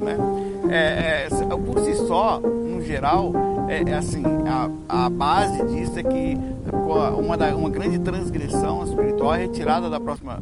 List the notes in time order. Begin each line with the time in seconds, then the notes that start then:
Already playing: G#3 G#4
0.18 G3 G4
0.63 F3 F4
1.31 G3 G4
1.76 G#3 G#4
1.99 A#3 A#4
2.44 A#3 A#4
3.12 F3 F4
3.34 G3 G4
3.57 G3 G4
3.79 F3 F4
4.24 D#3 D#4
4.92 F3 F4
5.37 G3 G4
5.60 A#3 A#4
6.05 C4 C5
6.73 G3 G4
6.95 G#3 G#4
7.18 G#3 G#4
7.40 G3 G4
7.85 F3 F4
8.53 G3 G4
8.98 G#3 G#4
9.21 A#3 A#4
9.66 A#3 A#4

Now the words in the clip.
Né? É, é, por si só, no geral, é, é, assim, a, a base disso é que uma, da, uma grande transgressão espiritual, a retirada da, próxima,